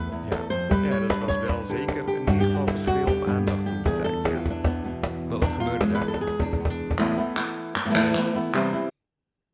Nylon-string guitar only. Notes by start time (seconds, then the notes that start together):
Already playing: E2 A3 B4
0.12 E2 E4
0.31 E2 A4
0.50 F2 C5
0.69 G3 B4
0.91 C#5
1.10 D4 B4
1.28 C#5
1.48 B4
1.70 D3 G4
2.07 G4
2.27 G2 F#4
2.40 G4
2.49 D4
2.54 F#4
2.67 D3 E4
2.87 F#4
3.07 G4
3.26 G2 B3
3.47 D4
3.66 G4
3.85 E2 G#4
4.04 A4
4.24 E3 G#4
4.37 F4
4.50 D4
4.66 B3
4.84 B2 B3
5.42 E2 D4
5.60 F4
5.81 G#3 G#4
5.95 B4
6.08 A4
6.21 G#4
6.39 E2 D4
6.60 B3
6.70 D4
6.98 E2 A2 E3 A3 B3 E4
7.17 E3 A3 B3 E4
7.36 E3 A3 B3 E4
7.75 muted nylon-string guitar stroke
7.85 A2 E3 A3 B3 E4
7.90 A2 E3 A3 B3 E4
7.94 E2 A2 E3 A3 B3 E4
8.15 E3 A3 B3 E4
8.35 E3 A3 B3 E4
8.54 C3 E3 G3 C4 E4
8.73 G3 C4 E4